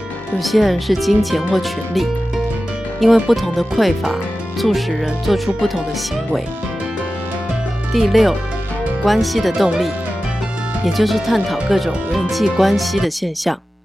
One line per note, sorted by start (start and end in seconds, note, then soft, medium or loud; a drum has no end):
0.00 0.56 G1 medium
0.00 0.10 A3 soft
0.00 0.99 E4 medium
0.00 0.26 A#4 medium
0.10 0.27 D3 medium
0.10 0.27 F3 medium
0.10 0.27 A#3 medium
0.10 0.27 D4 medium
0.10 0.26 G4 medium
0.10 high bongo medium
0.10 long guiro medium
0.27 0.44 A#3 soft
0.27 0.44 D4 soft
0.27 0.44 F4 medium
0.27 0.44 G4 medium
0.27 high bongo soft
0.44 0.78 D3 medium
0.44 0.79 F3 medium
0.44 0.78 A#3 medium
0.44 0.61 D4 medium
0.44 0.79 D4 medium
0.44 0.79 G4 medium
0.44 high bongo medium
0.44 short guiro medium
0.61 0.94 C2 medium
0.61 0.95 G4 medium
0.61 high bongo soft
0.61 short guiro medium
0.79 muted steel-string acoustic guitar stroke medium
0.79 high bongo medium
0.79 long guiro medium
0.95 1.12 E2 medium
0.95 1.13 A#3 soft
0.95 1.13 C4 soft
0.95 1.29 E4 medium
0.95 1.13 E4 soft
0.95 1.29 G4 medium
1.13 1.94 F2 medium
1.13 1.30 C3 medium
1.13 1.30 E3 medium
1.13 1.30 A#3 medium
1.13 1.31 C4 medium
1.13 1.30 E4 medium
1.13 high bongo soft
1.13 low bongo medium
1.13 short guiro medium
1.30 1.48 A#3 soft
1.30 1.46 C4 medium
1.30 1.48 C4 soft
1.30 1.47 E4 soft
1.30 1.62 C5 medium
1.30 high bongo soft
1.30 short guiro medium
1.47 1.64 F3 medium
1.47 1.65 G3 medium
1.47 1.64 C4 medium
1.47 1.65 C4 medium
1.47 1.64 F4 medium
1.47 high bongo medium
1.47 long guiro medium
1.64 1.82 G3 soft
1.64 1.82 C4 soft
1.64 1.98 F4 medium
1.64 1.82 F4 medium
1.64 1.99 C5 medium
1.64 high bongo soft
1.82 2.16 F3 medium
1.82 2.16 G3 medium
1.82 2.16 C4 medium
1.82 2.16 F4 medium
1.82 high bongo medium
1.82 short guiro medium
1.99 2.47 A#1 medium
1.99 2.32 A#4 medium
1.99 2.32 A#4 loud
1.99 high bongo soft
1.99 short guiro medium
2.16 muted steel-string acoustic guitar stroke medium
2.16 high bongo medium
2.16 long guiro medium
2.33 2.50 A3 soft
2.33 2.50 D4 soft
2.33 2.50 F4 medium
2.33 2.50 F4 soft
2.33 2.65 A#4 loud
2.50 3.31 G1 medium
2.50 2.67 D3 medium
2.50 2.67 A3 medium
2.50 2.67 D4 medium
2.50 2.68 D4 medium
2.50 2.66 F4 medium
2.50 high bongo soft
2.50 low bongo medium
2.50 short guiro medium
2.67 2.85 A3 soft
2.67 2.84 D4 soft
2.67 2.84 F4 soft
2.67 3.01 A#4 medium
2.67 3.01 D5 loud
2.67 high bongo soft
2.67 short guiro medium
2.84 3.01 D3 medium
2.84 3.01 F3 medium
2.84 3.02 A#3 medium
2.84 3.02 D4 medium
2.84 3.00 G4 medium
2.84 high bongo medium
2.84 long guiro medium
3.02 3.19 A#3 soft
3.02 3.19 D4 soft
3.02 3.19 F4 medium
3.02 3.19 G4 medium
3.02 3.34 D5 medium
3.02 high bongo soft
3.19 3.53 D3 medium
3.19 3.53 F3 medium
3.19 3.53 A#3 medium
3.19 3.36 D4 medium
3.19 3.53 D4 medium
3.19 3.54 G4 medium
3.19 high bongo medium
3.19 short guiro medium
3.36 3.69 C2 medium
3.36 3.70 G4 medium
3.36 3.68 C5 loud
3.36 high bongo soft
3.36 short guiro medium
3.54 muted steel-string acoustic guitar stroke medium
3.54 high bongo medium
3.54 long guiro medium
3.70 3.87 E2 medium
3.70 3.87 A#3 soft
3.70 3.88 C4 soft
3.70 3.87 E4 soft
3.70 4.04 E4 medium
3.70 4.04 G4 medium
3.87 4.68 F2 medium
3.87 4.04 C3 medium
3.87 4.05 E3 medium
3.87 4.05 A#3 medium
3.87 4.04 C4 medium
3.87 4.03 E4 medium
3.87 high bongo soft
3.87 low bongo medium
3.87 short guiro medium
4.04 4.22 A#3 soft
4.04 4.21 C4 loud
4.04 4.22 C4 soft
4.04 4.21 E4 medium
4.04 4.22 A#4 medium
4.04 high bongo soft
4.04 short guiro medium
4.22 4.39 F3 medium
4.22 4.39 G3 medium
4.22 4.39 C4 medium
4.22 4.38 F4 medium
4.22 4.56 A4 medium
4.22 high bongo medium
4.22 long guiro medium
4.39 4.56 G3 soft
4.39 4.56 C4 soft
4.39 4.56 F4 medium
4.39 4.73 F4 medium
4.39 high bongo soft
4.56 4.90 F3 medium
4.56 4.91 G3 medium
4.56 4.91 C4 medium
4.56 4.90 F4 medium
4.56 4.74 G4 medium
4.56 high bongo medium
4.56 short guiro medium
4.74 5.22 A#1 medium
4.74 5.07 A#3 medium
4.74 5.25 A4 loud
4.74 high bongo soft
4.74 short guiro medium
4.91 muted steel-string acoustic guitar stroke medium
4.91 high bongo medium
4.91 long guiro medium
5.08 5.25 A3 soft
5.08 5.25 D4 soft
5.08 5.25 F4 medium
5.08 5.25 F4 soft
5.25 6.06 G1 medium
5.25 5.42 D3 medium
5.25 5.42 A3 medium
5.25 5.42 D4 medium
5.25 5.41 F4 medium
5.25 5.58 A#4 medium
5.25 high bongo soft
5.25 low bongo medium
5.25 short guiro medium
5.42 5.60 A3 soft
5.42 5.60 D4 soft
5.42 5.59 F4 soft
5.42 5.76 A#4 medium
5.42 high bongo soft
5.42 short guiro medium
5.59 5.76 D3 medium
5.59 5.76 F3 medium
5.59 5.77 A#3 medium
5.59 5.76 D4 medium
5.59 5.75 G4 medium
5.59 6.07 F5 loud
5.59 high bongo medium
5.59 long guiro medium
5.76 5.94 A#3 soft
5.76 5.94 D4 medium
5.76 5.94 F4 medium
5.76 5.93 G4 medium
5.76 high bongo soft
5.94 6.28 D3 medium
5.94 6.28 F3 medium
5.94 6.28 A#3 medium
5.94 6.11 D4 medium
5.94 6.28 D4 medium
5.94 6.29 G4 medium
5.94 high bongo medium
5.94 short guiro medium
6.11 6.43 C2 medium
6.11 6.45 G4 medium
6.11 6.76 E5 loud
6.11 high bongo soft
6.11 short guiro medium
6.28 muted steel-string acoustic guitar stroke medium
6.28 high bongo medium
6.28 long guiro medium
6.46 6.62 E2 medium
6.46 6.63 A#3 soft
6.46 6.63 C4 soft
6.46 6.62 E4 soft
6.46 6.79 E4 medium
6.63 7.43 F2 medium
6.63 6.80 C3 medium
6.63 6.80 E3 medium
6.63 6.80 A#3 medium
6.63 6.80 C4 medium
6.63 6.79 E4 medium
6.63 6.80 G4 medium
6.63 6.79 C5 medium
6.63 high bongo soft
6.63 low bongo medium
6.63 short guiro medium
6.80 6.97 A#3 soft
6.80 6.96 C4 medium
6.80 6.97 C4 soft
6.80 6.97 E4 medium
6.80 6.97 A4 medium
6.80 6.97 C5 medium
6.80 high bongo soft
6.80 short guiro medium
6.97 7.14 F3 medium
6.97 7.14 G3 medium
6.97 7.31 C4 medium
6.97 7.14 C4 medium
6.97 7.13 F4 medium
6.97 7.46 A4 medium
6.97 7.46 C5 medium
6.97 cowbell loud
6.97 long guiro medium
7.15 7.31 G3 soft
7.15 7.31 C4 medium
7.15 7.31 F4 medium
7.15 cowbell medium
7.31 7.65 F3 medium
7.31 7.65 G3 medium
7.31 7.66 C4 medium
7.31 7.48 F4 medium
7.31 7.66 F4 medium
7.31 cowbell medium
7.31 short guiro medium
7.49 7.97 A#1 loud
7.49 7.69 C5 medium
7.49 7.82 D5 medium
7.49 7.68 E5 medium
7.49 cowbell medium
7.49 short guiro medium
7.66 8.17 D5 medium
7.66 8.18 F5 medium
7.66 muted steel-string acoustic guitar stroke medium
7.66 cowbell medium
7.66 long guiro medium
7.83 7.99 A3 soft
7.83 8.00 D4 soft
7.83 7.99 F4 soft
7.83 8.00 A4 medium
8.00 8.80 G1 medium
8.00 8.17 D3 medium
8.00 8.17 A3 medium
8.00 8.17 D4 medium
8.00 8.17 F4 medium
8.00 8.16 F4 medium
8.00 cowbell medium
8.00 short guiro medium
8.17 8.35 A3 soft
8.17 8.34 D4 soft
8.17 8.34 F4 soft
8.17 8.51 G4 medium
8.17 8.37 A#4 medium
8.17 8.36 D5 medium
8.17 cowbell medium
8.17 short guiro medium
8.34 8.51 D3 medium
8.34 8.51 F3 medium
8.34 8.51 A#3 medium
8.34 8.51 D4 medium
8.34 8.69 G4 medium
8.34 8.51 G4 medium
8.34 8.71 C5 medium
8.34 cowbell loud
8.34 long guiro medium
8.51 8.69 A#3 soft
8.51 8.68 D4 medium
8.51 8.85 F4 medium
8.51 8.68 G4 medium
8.69 9.02 D3 medium
8.69 9.03 F3 medium
8.69 9.02 A#3 medium
8.69 9.03 D4 medium
8.69 9.14 G4 medium
8.69 9.03 G4 medium
8.69 9.15 A#4 medium
8.69 cowbell medium
8.69 short guiro medium
8.86 9.18 C2 loud
8.86 9.19 C4 medium
8.86 short guiro medium
9.03 muted steel-string acoustic guitar stroke medium
9.03 cowbell medium
9.03 long guiro medium
9.14 9.34 F#4 medium
9.14 9.34 A4 medium
9.20 9.36 E2 medium
9.20 9.37 A#3 soft
9.20 9.37 C4 soft
9.20 9.37 E4 medium
9.20 9.54 E4 medium
9.37 10.17 F2 medium
9.37 9.54 C3 medium
9.37 9.54 E3 medium
9.37 9.54 A#3 medium
9.37 9.54 C4 medium
9.37 9.53 E4 medium
9.37 9.54 C5 medium
9.37 9.54 E5 medium
9.37 cowbell medium
9.37 short guiro medium
9.54 9.72 A#3 soft
9.54 9.71 C4 medium
9.54 9.72 C4 soft
9.54 9.71 E4 medium
9.54 9.71 C5 medium
9.54 9.72 E5 loud
9.54 cowbell medium
9.54 short guiro medium
9.71 9.88 F3 medium
9.71 9.88 G3 medium
9.71 10.05 C4 medium
9.71 9.89 C4 medium
9.71 9.87 F4 medium
9.71 10.20 C5 medium
9.71 10.20 E5 medium
9.71 cowbell loud
9.71 long guiro medium
9.89 10.05 G3 soft
9.89 10.06 C4 medium
9.89 10.05 F4 medium
9.89 cowbell medium
10.06 10.39 F3 medium
10.06 10.40 G3 medium
10.06 10.40 C4 medium
10.06 10.22 F4 medium
10.06 10.40 F4 medium
10.06 cowbell medium
10.06 short guiro medium
10.23 10.71 A#1 medium
10.23 10.56 D5 medium
10.23 10.40 E5 medium
10.23 10.41 G5 loud
10.23 cowbell medium
10.23 short guiro medium
10.40 10.89 F5 medium
10.40 10.93 A5 loud
10.40 muted steel-string acoustic guitar stroke medium
10.40 cowbell loud
10.40 long guiro medium
10.57 10.73 A3 soft
10.57 10.74 D4 medium
10.57 10.73 F4 medium
10.57 10.74 A4 medium
10.74 11.54 G1 loud
10.74 10.90 D3 medium
10.74 10.91 A3 medium
10.74 10.91 D4 medium
10.74 10.91 F4 medium
10.74 10.90 F4 medium
10.74 cowbell medium
10.74 short guiro medium
10.91 11.09 A3 soft
10.91 11.08 D4 soft
10.91 11.08 F4 soft
10.91 11.25 G4 medium
10.91 11.01 D5 medium
10.91 10.98 F5 medium
10.91 cowbell medium
10.91 short guiro medium
11.08 11.25 D3 medium
11.08 11.25 F3 medium
11.08 11.25 A#3 medium
11.08 11.25 D4 medium
11.08 11.25 G4 medium
11.08 11.42 A#4 medium
11.08 11.44 E5 medium
11.08 cowbell loud
11.08 long guiro medium
11.26 11.43 A#3 soft
11.26 11.43 D4 medium
11.26 11.59 F4 medium
11.26 11.42 G4 medium
11.43 11.77 D3 medium
11.43 11.77 F3 medium
11.43 11.76 A#3 medium
11.43 11.77 D4 medium
11.43 11.78 G4 medium
11.43 12.09 A#4 medium
11.43 12.08 D5 medium
11.43 cowbell medium
11.43 short guiro medium
11.60 11.92 C2 loud
11.60 11.93 C4 medium
11.60 short guiro medium
11.77 muted steel-string acoustic guitar stroke medium
11.77 cowbell medium
11.77 long guiro medium
11.94 12.10 E2 medium
11.94 12.12 A#3 soft
11.94 12.11 C4 soft
11.94 12.28 E4 medium
11.94 12.11 E4 medium
12.11 12.91 F2 loud
12.11 12.28 C3 medium
12.11 12.29 E3 medium
12.11 12.29 A#3 medium
12.11 12.29 C4 medium
12.11 12.28 E4 medium
12.11 12.29 G4 medium
12.11 12.29 C5 loud
12.11 cowbell medium
12.11 short guiro medium
12.29 12.46 A#3 soft
12.29 12.45 C4 loud
12.29 12.46 C4 soft
12.29 12.45 E4 medium
12.29 12.46 A4 medium
12.29 12.46 C5 medium
12.29 cowbell medium
12.29 short guiro medium
12.46 12.62 F3 medium
12.46 12.63 G3 medium
12.46 12.79 C4 loud
12.46 12.63 C4 medium
12.46 12.62 F4 medium
12.46 12.95 A4 medium
12.46 12.99 C5 medium
12.46 cowbell loud
12.46 long guiro medium
12.63 12.80 G3 soft
12.63 12.80 C4 medium
12.63 12.80 F4 medium
12.63 cowbell medium
12.80 13.05 F3 medium
12.80 13.05 G3 medium
12.80 13.05 C4 medium
12.80 12.97 F4 medium
12.80 13.05 F4 medium
12.80 cowbell medium
12.80 short guiro medium
12.97 13.05 A#1 medium
12.97 13.05 C5 medium
12.97 13.05 D5 medium
12.97 13.05 E5 loud
12.97 cowbell medium
12.97 short guiro medium